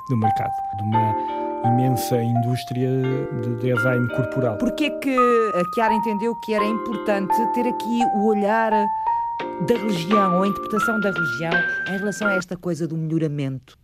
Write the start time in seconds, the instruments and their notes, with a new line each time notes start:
Already playing: celesta C6
0.24 celesta G5
0.92 vibraphone A#3 D#4 F4 G4 C5, celesta A5
1.28 vibraphone A#3 D#4 F4 G4 D5
1.64 celesta G5
2.35 celesta F5
3.04 vibraphone A3 D4 F4 G4 A4
3.11 vibraphone B4
3.75 vibraphone A#3 D4 D#4 G4 C5, celesta F6
4.09 vibraphone A#3 D#4 G4 D5 D#5
5.18 celesta D#6
5.83 celesta A5
5.88 celesta A#5
6.58 vibraphone A3 D#4 F4 G4 C5, celesta C6
6.92 vibraphone A3 D#4 F4 G4 C5
7.30 celesta A5
8.00 celesta G5
8.71 celesta A5
9.07 celesta A#5
9.39 upright bass A#1, vibraphone A#3 D4 F4 G4 C5, kick, closed hi-hat
9.74 vibraphone A#3 D4 F4 G4 C5, kick, closed hi-hat
9.96 kick
10.11 upright bass D2, celesta D6, snare, closed hi-hat
10.45 closed hi-hat
10.77 celesta E6, closed hi-hat
10.81 upright bass A#2, celesta F6
11.02 closed hi-hat
11.16 celesta F6, kick, closed hi-hat
11.51 upright bass E2, celesta G6, snare, closed hi-hat
11.86 closed hi-hat
12.21 upright bass D#2, vibraphone A#3 D#4 F4 G4 C5, celesta F6, kick, closed hi-hat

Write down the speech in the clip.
Do mercado. De uma imensa indústria de design corporal. Porquê que a Chiara entendeu que era importante ter aqui o olhar da religião ou a interpretação da religião em relação a esta coisa do melhoramento?